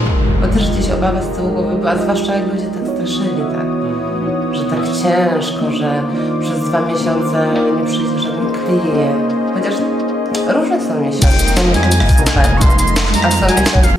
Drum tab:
CC |x---------------|----------------|----------------|----------------|
HH |----------------|------o---------|----------------|------o---------|
SH |------x---x-x-xx|--xx--x---x-x-xx|--xx--x---x-x-xx|--xx--x---x-x-xx|
SD |----------------|----------------|----------------|----------------|
BD |----------------|----------------|----------------|----------------|

CC |----------------|----------------|----------------|----------------|
HH |----------------|------o---------|----------------|------o---------|
SH |--xx--x---x-x-xx|--xx--x---x-x-xx|--xx--x---x-x-xx|--xx--x---------|
SD |----------------|----------------|----------------|----------------|
BD |----------------|----------------|----------------|----------------|

CC |x---------------|----------------|
HH |x-x-x-x-x-x-x-x-|x-x-x-o-x-x-x-x-|
SH |xxxxx---x--xx-x-|xxxxx---x--xx-x-|
SD |----o--r-r--o---|----oo-r---ro---|
BD |o---------o--o--|o------------o--|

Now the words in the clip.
Bo też gdzieś obawa z tyłu głowy była, zwłaszcza jak ludzie tak straszyli, tak? Mhm. Że tak ciężko, że przez dwa miesiące nie przyjdzie żaden klient. Chociaż różne są miesiące, są miesiące super, Tak. a są miesiące